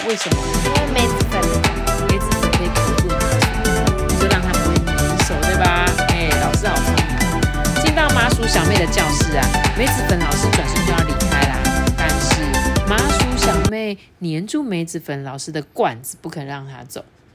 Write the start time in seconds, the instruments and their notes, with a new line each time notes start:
0.09 snare
0.21 snare
0.32 synth arpeggio sound E3, supersaw synth G3 B3 E4 B4, synth pluck G4 B4, grand piano B5, kick, closed hi-hat, crash, downlifter, shaker
0.43 analog synth bass E1, synth arpeggio sound E3, closed hi-hat, shaker
0.54 analog synth bass E1, synth arpeggio sound E3, open hi-hat, mid tom, shaker
0.65 analog synth bass E1, synth arpeggio sound D3, synth pluck G4 B4, grand piano B5, closed hi-hat, shaker
0.76 synth arpeggio sound E3, kick, clap, closed hi-hat, shaker
0.87 analog synth bass E1, synth arpeggio sound A3, closed hi-hat, shaker
0.98 analog synth bass E2, synth arpeggio sound E3, synth pluck G4 B4, grand piano B5, open hi-hat, mid tom, shaker
1.09 analog synth bass E1, synth arpeggio sound E3, closed hi-hat, shaker
1.20 synth arpeggio sound D3, kick, closed hi-hat, shaker
1.32 analog synth bass E1, synth arpeggio sound E3, synth pluck B4 D5, grand piano D6, closed hi-hat, shaker
1.43 analog synth bass E1, synth arpeggio sound E3, open hi-hat, shaker
1.54 analog synth bass E2, synth arpeggio sound E3, closed hi-hat, shaker
1.65 synth arpeggio sound E3, synth pluck G4 E5, grand piano E6, kick, clap, closed hi-hat, shaker
1.76 analog synth bass E1, synth arpeggio sound B2, closed hi-hat, shaker
1.87 analog synth bass E1, synth arpeggio sound E4, synth pluck G4 E5, grand piano E6, open hi-hat, shaker
1.98 analog synth bass E1, synth arpeggio sound E3, closed hi-hat, shaker
2.09 supersaw synth A3 C4 C5, synth arpeggio sound A4, synth pluck A4 C5, grand piano C6, kick, closed hi-hat, shaker
2.20 analog synth bass A1, synth arpeggio sound A3, closed hi-hat, shaker
2.32 analog synth bass A1, synth arpeggio sound A3, kick, open hi-hat, shaker
2.43 analog synth bass A1, synth arpeggio sound A3, synth pluck B4 D5, grand piano D6, closed hi-hat, shaker
2.54 synth arpeggio sound A3, kick, clap, closed hi-hat, shaker
2.65 analog synth bass A1, synth arpeggio sound A3, closed hi-hat, shaker
2.76 analog synth bass A2, synth arpeggio sound A4, synth pluck B4 D5, grand piano D6, clap, open hi-hat, shaker
2.87 analog synth bass A1, synth arpeggio sound A3, closed hi-hat, shaker
2.98 synth arpeggio sound A4, kick, closed hi-hat, shaker
3.09 analog synth bass A1, synth arpeggio sound E3, synth pluck C5 E5, grand piano E6, closed hi-hat, shaker
3.20 analog synth bass A1, synth arpeggio sound A3, open hi-hat, shaker
3.32 analog synth bass A2, synth arpeggio sound B3, closed hi-hat, shaker
3.43 synth arpeggio sound A3, synth pluck A4 F#5, grand piano F#6, kick, clap, closed hi-hat, shaker
3.54 analog synth bass A1, synth arpeggio sound A3, closed hi-hat, shaker
3.65 analog synth bass A1, synth arpeggio sound A4, synth pluck A4 F#5, grand piano F#6, open hi-hat, mid tom, shaker
3.76 analog synth bass A1, synth arpeggio sound A3, closed hi-hat, shaker
3.87 synth arpeggio sound D3, supersaw synth D4 F#4 D5, synth pluck F#4 D5, grand piano D6, kick, closed hi-hat, shaker
3.98 analog synth bass D2, synth arpeggio sound D3, closed hi-hat, shaker
4.09 analog synth bass D2, synth arpeggio sound D3, open hi-hat, mid tom, shaker
4.20 analog synth bass D2, synth arpeggio sound C3, synth pluck C5 E5, grand piano E6, closed hi-hat, shaker
4.32 synth arpeggio sound D3, kick, clap, closed hi-hat, shaker
4.43 analog synth bass D2, synth arpeggio sound F#3, closed hi-hat, shaker
4.54 analog synth bass D1, synth arpeggio sound D3, synth pluck C5 E5, grand piano E6, open hi-hat, mid tom, shaker
4.65 analog synth bass D2, synth arpeggio sound D3, closed hi-hat, shaker
4.76 synth arpeggio sound C3, kick, closed hi-hat, shaker
4.87 analog synth bass D2, synth arpeggio sound D3, synth pluck D5 F#5, grand piano F#6, closed hi-hat, shaker
4.98 analog synth bass D2, synth arpeggio sound D3, open hi-hat, shaker
5.09 analog synth bass D1, synth arpeggio sound D3, closed hi-hat, shaker
5.20 synth arpeggio sound D3, synth pluck E5 G5, grand piano G6, kick, clap, closed hi-hat, shaker
5.32 analog synth bass D2, synth arpeggio sound A2, closed hi-hat, shaker
5.43 analog synth bass D2, synth arpeggio sound D4, synth pluck E5 G5, grand piano G6, open hi-hat, shaker
5.54 analog synth bass D2, synth arpeggio sound D3, closed hi-hat, shaker
5.65 supersaw synth G3 B3 E4 B4, synth arpeggio sound E4, synth pluck G4 E5, grand piano E6, kick, closed hi-hat, shaker
5.76 analog synth bass E1, synth arpeggio sound E3, closed hi-hat, shaker
5.87 analog synth bass E1, synth arpeggio sound E3, kick, open hi-hat, shaker
5.98 analog synth bass E1, synth arpeggio sound E3, synth pluck D5 F#5, grand piano F#6, closed hi-hat, shaker
6.09 synth arpeggio sound E3, kick, clap, closed hi-hat, shaker
6.20 analog synth bass E1, synth arpeggio sound E3, closed hi-hat, shaker
6.32 analog synth bass E2, synth arpeggio sound E4, synth pluck D5 F#5, grand piano F#6, clap, open hi-hat, shaker
6.43 analog synth bass E1, synth arpeggio sound E3, closed hi-hat, shaker
6.54 synth arpeggio sound E4, kick, closed hi-hat, shaker
6.65 analog synth bass E1, synth arpeggio sound B2, synth pluck E5 G5, grand piano G6, closed hi-hat, shaker
6.76 analog synth bass E1, synth arpeggio sound B3, open hi-hat, shaker
6.87 analog synth bass E2, synth arpeggio sound B3, closed hi-hat, shaker
6.98 synth arpeggio sound E3, synth pluck F#5 A5, grand piano A6, kick, clap, closed hi-hat, shaker
7.09 analog synth bass E1, synth arpeggio sound B2, closed hi-hat, shaker
7.20 analog synth bass E1, synth arpeggio sound E4, synth pluck G5 B5, grand piano B6, open hi-hat, mid tom, shaker
7.32 analog synth bass E1, synth arpeggio sound E3, closed hi-hat, shaker
7.43 synth arpeggio sound D3, supersaw synth A3 D4 F#4 D5, synth pluck D5 F#5, grand piano F#6, kick, closed hi-hat, shaker
7.54 analog synth bass F#1, synth arpeggio sound D3, closed hi-hat, shaker
7.65 analog synth bass F#1, synth arpeggio sound D3, open hi-hat, mid tom, ride, shaker
7.76 analog synth bass F#1, synth arpeggio sound C3, synth pluck D5 F#5, grand piano F#6, closed hi-hat, shaker
7.87 synth arpeggio sound D3, kick, clap, closed hi-hat, shaker
7.98 analog synth bass F#1, synth arpeggio sound F#3, closed hi-hat, shaker
8.09 analog synth bass F#2, synth arpeggio sound D3, synth pluck D5 F#5, grand piano F#6, open hi-hat, mid tom, ride, shaker
8.21 analog synth bass F#1, synth arpeggio sound D3, closed hi-hat, shaker
8.32 synth arpeggio sound C3, kick, closed hi-hat, shaker
8.43 analog synth bass F#1, synth arpeggio sound D3, synth pluck F#5 A5, grand piano A6, closed hi-hat, shaker
8.54 analog synth bass F#1, synth arpeggio sound D3, open hi-hat, ride, shaker
8.65 analog synth bass F#2, synth arpeggio sound D3, closed hi-hat, shaker
8.76 synth arpeggio sound D3, synth pluck D5 B5, grand piano B6, kick, clap, closed hi-hat, shaker
8.87 analog synth bass F#1, synth arpeggio sound A2, closed hi-hat, shaker
8.98 analog synth bass F#1, synth arpeggio sound D4, synth pluck D5 B5, grand piano B6, open hi-hat, ride, shaker
9.09 analog synth bass F#1, synth arpeggio sound D3, closed hi-hat, shaker
9.20 supersaw synth B3 G4, synth arpeggio sound G4, synth pluck B4 G5, grand piano G6, kick, closed hi-hat, shaker
9.32 analog synth bass G1, synth arpeggio sound G3, closed hi-hat, shaker
9.43 analog synth bass G1, synth arpeggio sound G3, kick, open hi-hat, ride, shaker
9.54 analog synth bass G1, synth arpeggio sound G3, synth pluck F#5 A5, grand piano A6, closed hi-hat, shaker
9.65 synth arpeggio sound G3, kick, clap, closed hi-hat, shaker
9.76 analog synth bass G1, synth arpeggio sound G3, closed hi-hat, shaker
9.87 analog synth bass G2, synth arpeggio sound G4, synth pluck F#5 A5, grand piano A6, clap, open hi-hat, ride, shaker
9.98 analog synth bass G1, synth arpeggio sound G3, closed hi-hat, shaker
10.09 synth arpeggio sound G4, kick, closed hi-hat, shaker
10.20 analog synth bass G1, synth arpeggio sound D3, synth pluck G5 B5, grand piano B6, closed hi-hat, shaker
10.32 analog synth bass G1, synth arpeggio sound G3, open hi-hat, ride, shaker
10.43 analog synth bass G2, synth arpeggio sound A3, closed hi-hat, shaker
10.54 synth arpeggio sound G3, synth pluck A5 C6, grand piano C7, kick, clap, closed hi-hat, shaker
10.65 analog synth bass G1, synth arpeggio sound G3, closed hi-hat, shaker
10.76 analog synth bass G1, synth arpeggio sound G4, synth pluck A5 C6, grand piano C7, open hi-hat, mid tom, ride, shaker
10.87 analog synth bass G1, synth arpeggio sound G3, closed hi-hat, shaker
10.98 synth arpeggio sound C3, supersaw synth G3 C4 E4 C5, synth pluck C5 E5, grand piano E6, kick, closed hi-hat, shaker
11.09 analog synth bass C2, synth arpeggio sound C3, closed hi-hat, shaker
11.20 analog synth bass C2, synth arpeggio sound C3, open hi-hat, mid tom, ride, shaker
11.32 analog synth bass C2, synth arpeggio sound B2, synth pluck E5 G5, grand piano G6, closed hi-hat, shaker
11.43 synth arpeggio sound C3, kick, clap, closed hi-hat, shaker
11.54 analog synth bass C2, synth arpeggio sound F#3, closed hi-hat, shaker
11.65 analog synth bass G1, synth arpeggio sound C3, synth pluck E5 G5, grand piano G6, open hi-hat, mid tom, ride, shaker
11.76 analog synth bass C2, synth arpeggio sound C3, closed hi-hat, shaker
11.87 synth arpeggio sound B2, kick, closed hi-hat, shaker
11.98 analog synth bass C2, synth arpeggio sound C3, synth pluck E5 G5, grand piano G6, closed hi-hat, shaker
12.09 analog synth bass C2, synth arpeggio sound C3, open hi-hat, ride, shaker
12.21 analog synth bass G1, synth arpeggio sound C3, closed hi-hat, shaker
12.32 synth arpeggio sound C3, synth pluck C5 A5, grand piano A6, kick, clap, closed hi-hat, shaker
12.43 analog synth bass C2, synth arpeggio sound G2, closed hi-hat, shaker
12.54 analog synth bass C2, synth arpeggio sound C4, synth pluck C5 A5, grand piano A6, open hi-hat, ride, shaker
12.65 analog synth bass C2, synth arpeggio sound C3, closed hi-hat, shaker
12.76 supersaw synth B3 D4 B4, synth arpeggio sound G4, synth pluck B4 D5, grand piano D6, kick, closed hi-hat, shaker
12.87 analog synth bass B1, synth arpeggio sound G3, closed hi-hat, shaker
12.98 analog synth bass B1, synth arpeggio sound G3, kick, open hi-hat, ride, shaker
13.09 analog synth bass B1, synth arpeggio sound G3, synth pluck G4 E5, grand piano E6, closed hi-hat, shaker
13.20 synth arpeggio sound G3, kick, clap, closed hi-hat, shaker
13.32 analog synth bass B1, synth arpeggio sound G3, closed hi-hat, shaker
13.43 analog synth bass F#1, synth pluck G4 E5, synth arpeggio sound G4, grand piano E6, clap, open hi-hat, mid tom, ride, shaker
13.54 analog synth bass B1, synth arpeggio sound G3, closed hi-hat, shaker
13.65 synth arpeggio sound G4, kick, closed hi-hat, shaker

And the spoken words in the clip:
为什么？因为梅子粉那个梅子粉可以裹住麻薯，对不对？就让它不会粘手，对吧？哎，老师好聪明哦！进到麻薯小妹的教室啊，梅子粉老师转身就要离开啦，但是麻薯小妹粘住梅子粉老师的罐子，不肯让她走。